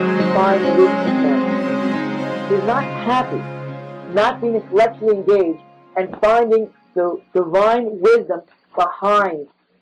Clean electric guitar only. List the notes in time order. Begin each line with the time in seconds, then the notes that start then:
Already playing: F#4
0.20 D#4
0.63 C#4
1.07 C4
1.51 C#4
1.94 D#4
2.81 F4
3.68 C#4
4.12 C4
4.55 C#4
4.98 D#4
5.42 F4
6.29 G#4
7.16 F4
7.60 D#4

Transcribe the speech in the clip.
to find the reason for the commandments. He's not happy not being intellectually engaged and finding the divine wisdom behind